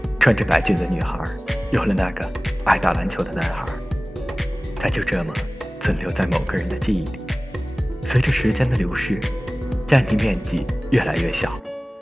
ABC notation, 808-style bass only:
X:1
M:4/4
L:1/16
Q:"Swing 16ths" 1/4=124
K:Em
V:1 name="808-style bass" clef=bass
A,,, z A,,, A,,,3 A,,,4 G,,, z2 G,,, A,,,2 | E,,, z E,,, E,,,3 E,,,4- E,,, z3 E,,,2 | E,,, z E,,, E,,,3 E,,,4 D,,, z4 z | C,, z C,, C,,3 C,,4- C,, z3 C,,2 |
C,, z C,, C,,3 C,,4 G,,,4 G,,, G,,, | G,,, z G,,, G,,,3 G,,,4- G,,, z3 G,,,2 |]